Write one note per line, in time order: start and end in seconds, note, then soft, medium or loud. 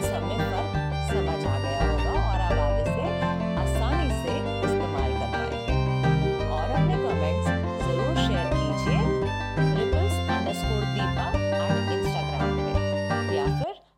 0.00 0.58 G1 medium
0.00 0.70 G2 medium
0.00 0.22 G3 medium
0.00 0.04 D4 medium
0.00 0.57 D4 medium
0.00 0.39 G4 medium
0.00 2.47 A#4 medium
0.00 0.15 D5 loud
0.14 0.22 E5 medium
0.20 1.28 G3 medium
0.20 0.57 F5 loud
0.38 0.72 G3 medium
0.38 0.47 A#3 medium
0.38 0.72 A#3 medium
0.38 0.72 D4 medium
0.38 0.48 G4 medium
0.38 0.73 G4 medium
0.38 0.48 D5 medium
0.38 0.48 G5 loud
0.56 0.90 D4 medium
0.56 0.74 G5 medium
0.73 1.29 D2 medium
0.73 1.41 D3 medium
0.73 1.24 G4 medium
0.73 0.90 A5 loud
0.91 1.08 D4 medium
0.91 1.09 G5 medium
1.08 1.43 G3 medium
1.08 1.18 A#3 medium
1.08 1.43 A#3 medium
1.08 1.44 D4 medium
1.08 1.18 G4 medium
1.08 1.44 G4 medium
1.08 1.19 D5 loud
1.08 1.28 F5 medium
1.08 1.19 G5 medium
1.26 1.63 G3 medium
1.26 1.45 G5 medium
1.44 1.72 G1 medium
1.44 2.12 G2 medium
1.44 1.95 D4 medium
1.44 1.97 A#5 loud
1.64 2.12 G3 medium
1.80 2.10 A#1 medium
1.80 2.13 G3 medium
1.80 1.89 A#3 medium
1.80 2.14 A#3 medium
1.80 2.14 D4 medium
1.80 2.15 G4 medium
1.80 1.89 G4 loud
1.80 2.14 G4 medium
1.80 1.89 D5 loud
1.80 1.90 G5 loud
1.97 2.33 D4 medium
1.97 2.16 A#5 loud
2.14 2.45 A1 medium
2.14 2.49 A2 medium
2.14 2.65 G4 medium
2.14 2.35 G5 medium
2.33 2.50 D4 medium
2.33 2.52 A5 loud
2.50 2.80 G1 medium
2.50 2.84 G2 medium
2.50 2.60 A#3 loud
2.50 2.86 D4 medium
2.50 2.60 G4 medium
2.50 2.83 D5 loud
2.50 2.60 D5 loud
2.50 2.60 G5 loud
2.50 2.77 A#5 medium
2.70 2.86 G3 medium
2.85 3.41 F1 medium
2.85 3.53 F2 medium
2.85 3.36 A3 medium
2.85 4.23 C5 loud
3.04 3.54 F4 medium
3.04 3.37 D5 loud
3.20 3.54 F3 medium
3.20 3.55 A3 medium
3.20 3.30 C4 medium
3.20 3.55 C4 medium
3.20 3.72 C4 medium
3.20 3.31 F4 medium
3.20 3.55 F4 medium
3.20 3.31 C5 loud
3.20 3.31 A5 loud
3.39 3.74 A3 medium
3.39 3.76 D5 medium
3.56 4.11 C2 medium
3.56 4.24 C3 medium
3.56 4.07 F4 medium
3.74 4.09 A3 medium
3.74 3.93 F5 medium
3.91 4.26 F2 medium
3.91 4.01 C4 medium
3.91 4.01 F4 loud
3.91 4.27 G4 medium
3.91 4.02 C5 loud
3.91 4.11 G5 medium
3.91 4.02 A5 loud
4.10 4.27 A3 medium
4.10 4.44 A#5 loud
4.27 4.82 G1 medium
4.27 4.95 G2 medium
4.27 4.77 G3 medium
4.27 4.64 A#4 loud
4.45 4.61 D4 medium
4.45 4.64 F5 medium
4.62 4.96 G3 medium
4.62 4.72 A#3 medium
4.62 4.97 A#3 medium
4.62 4.96 D4 medium
4.62 4.97 D4 medium
4.62 4.97 G4 loud
4.62 4.72 G4 loud
4.62 4.97 G4 loud
4.62 4.72 D5 loud
4.62 4.79 G5 medium
4.62 4.72 G5 loud
4.79 5.15 G3 medium
4.79 4.98 F5 medium
4.97 5.53 D2 medium
4.97 5.32 A2 medium
4.97 5.48 D4 medium
4.97 5.35 G4 medium
4.97 5.51 G5 medium
5.16 5.50 G3 medium
5.33 5.67 A#2 medium
5.33 5.42 A#3 loud
5.33 5.68 G4 medium
5.33 5.42 G4 medium
5.33 5.50 A#4 medium
5.33 5.43 D5 loud
5.33 5.43 G5 loud
5.51 5.69 G3 medium
5.51 5.67 A#4 medium
5.51 5.71 F5 medium
5.68 6.23 C2 medium
5.68 6.36 C3 medium
5.68 6.18 D#4 medium
5.68 6.01 C5 loud
5.68 5.86 G5 loud
5.86 6.36 G3 medium
5.86 6.42 G5 loud
6.03 6.21 D#3 medium
6.03 6.22 G3 medium
6.03 6.13 C4 medium
6.03 6.22 C4 medium
6.03 6.54 G4 medium
6.03 6.13 G4 loud
6.03 6.21 G4 medium
6.03 7.09 A#4 loud
6.03 6.13 D#5 medium
6.03 6.14 G5 loud
6.22 6.39 C4 soft
6.22 6.71 D#4 medium
6.22 6.39 G4 medium
6.39 6.94 G1 medium
6.39 7.07 G2 medium
6.39 6.73 G3 medium
6.39 6.78 D#5 loud
6.57 6.92 G4 medium
6.74 6.92 D#3 loud
6.74 7.10 G3 medium
6.74 6.93 G3 medium
6.74 6.84 C4 medium
6.74 6.93 C4 medium
6.74 6.84 G4 medium
6.74 6.92 G4 loud
6.74 6.89 D5 medium
6.74 6.84 D#5 loud
6.74 6.84 G5 loud
6.89 7.10 G4 medium
6.89 7.09 G4 medium
6.89 6.95 A#4 medium
6.94 7.10 C4 medium
6.94 7.11 C5 medium
7.09 7.65 F2 medium
7.09 7.78 F2 loud
7.09 7.80 C4 medium
7.09 7.79 A4 loud
7.09 7.48 C5 loud
7.45 7.79 F3 medium
7.45 7.80 A3 medium
7.45 7.54 C4 loud
7.45 7.80 C4 medium
7.45 7.55 F4 loud
7.45 7.80 F4 loud
7.45 7.95 G4 medium
7.45 7.55 C5 medium
7.45 7.64 D5 medium
7.45 7.55 A5 loud
7.63 8.12 F4 medium
7.63 8.31 C5 loud
7.80 8.35 C2 medium
7.80 8.49 C3 medium
7.80 8.16 C4 medium
7.80 8.13 C5 loud
7.99 8.33 G4 medium
8.16 8.34 F3 medium
8.16 8.34 A3 loud
8.16 8.25 C4 loud
8.16 9.56 C4 medium
8.16 8.34 C4 loud
8.16 8.25 F4 loud
8.16 8.33 F4 loud
8.16 8.26 C5 loud
8.16 8.45 F5 loud
8.16 8.26 A5 loud
8.34 8.51 C4 medium
8.34 8.51 F4 medium
8.34 8.51 G4 medium
8.34 8.51 A5 loud
8.45 8.51 D5 medium
8.51 9.06 C2 medium
8.51 9.19 C3 loud
8.51 9.01 D#4 medium
8.51 9.92 D#5 loud
8.51 8.69 C6 loud
8.69 9.18 G3 medium
8.69 9.19 C6 loud
8.86 9.04 D#3 medium
8.86 9.04 G3 medium
8.86 8.96 C4 loud
8.86 9.04 C4 medium
8.86 8.96 G4 medium
8.86 9.37 G4 medium
8.86 9.03 G4 medium
8.86 8.96 D#5 loud
8.86 8.96 G5 loud
9.05 9.22 C4 medium
9.05 9.54 D#4 medium
9.05 9.21 G4 medium
9.21 9.77 G1 medium
9.21 9.89 G2 medium
9.21 9.56 G3 medium
9.21 9.56 A5 loud
9.40 9.74 G4 medium
9.56 9.74 D#3 medium
9.56 9.74 G3 medium
9.56 9.93 G3 medium
9.56 9.66 C4 loud
9.56 9.75 C4 medium
9.56 9.66 G4 loud
9.56 9.74 G4 loud
9.56 9.67 D#5 loud
9.56 9.67 G5 loud
9.56 9.75 G5 loud
9.75 9.92 C4 medium
9.75 9.92 G4 medium
9.75 9.93 G4 medium
9.75 9.92 F5 medium
9.92 10.59 F2 medium
9.92 10.47 F2 medium
9.92 10.42 C4 medium
9.92 11.12 C5 loud
9.92 10.31 F5 loud
10.11 10.45 F4 medium
10.28 10.45 F3 medium
10.28 10.45 A3 medium
10.28 10.37 C4 loud
10.28 10.46 C4 medium
10.28 10.37 F4 loud
10.28 10.45 F4 loud
10.28 10.78 G4 medium
10.28 10.37 C5 loud
10.28 10.47 G5 loud
10.28 10.38 A5 loud
10.46 10.63 C4 medium
10.46 10.62 F4 medium
10.46 10.95 F4 medium
10.46 11.20 F5 loud
10.63 11.18 C2 medium
10.63 11.30 C3 medium
10.63 10.98 C4 medium
10.81 11.15 G4 medium
10.98 11.32 F2 medium
10.98 11.08 C4 loud
10.98 11.34 C4 medium
10.98 11.08 F4 loud
10.98 11.08 C5 medium
10.98 11.08 A5 loud
11.16 11.34 G4 medium
11.16 11.36 A5 loud
11.33 11.88 G2 medium
11.33 12.01 G2 medium
11.33 12.58 D4 medium
11.33 12.74 D5 loud
11.33 11.52 A#5 loud
11.52 11.87 G4 medium
11.52 12.07 A#5 loud
11.69 11.86 G3 medium
11.69 12.03 G3 medium
11.69 11.78 A#3 loud
11.69 11.87 A#3 medium
11.69 11.87 D4 medium
11.69 11.78 G4 medium
11.69 11.85 G4 loud
11.69 11.78 D5 loud
11.69 11.79 G5 loud
11.87 12.04 D4 medium
11.87 12.03 G4 medium
11.87 12.36 G4 medium
12.04 12.59 D2 medium
12.04 12.71 D3 medium
12.04 12.39 G3 medium
12.04 12.42 G5 loud
12.22 12.72 D3 medium
12.39 12.73 G3 medium
12.39 12.90 G3 medium
12.39 12.73 A#3 medium
12.39 12.49 A#3 medium
12.39 12.73 D4 medium
12.39 12.49 G4 medium
12.39 12.73 G4 loud
12.39 12.49 D5 loud
12.39 12.60 F5 loud
12.39 12.49 G5 loud
12.58 12.74 D4 medium
12.58 12.78 G5 loud
12.74 13.29 G2 medium
12.74 13.42 G2 loud
12.74 12.91 D4 medium
12.74 13.64 D5 loud
12.74 12.94 A#5 loud
12.93 13.27 D4 medium
12.93 13.48 A#5 loud
13.09 13.27 G3 medium
13.09 13.19 A#3 medium
13.09 13.27 A#3 medium
13.09 13.27 D4 medium
13.09 13.19 G4 loud
13.09 13.60 G4 medium
13.09 13.26 G4 loud
13.09 13.20 D5 loud
13.09 13.20 G5 loud
13.27 13.44 D4 medium
13.27 13.45 D4 medium
13.27 13.44 G4 medium
13.45 13.64 D2 medium
13.45 13.64 D3 medium
13.45 13.64 D4 medium
13.45 13.64 G5 medium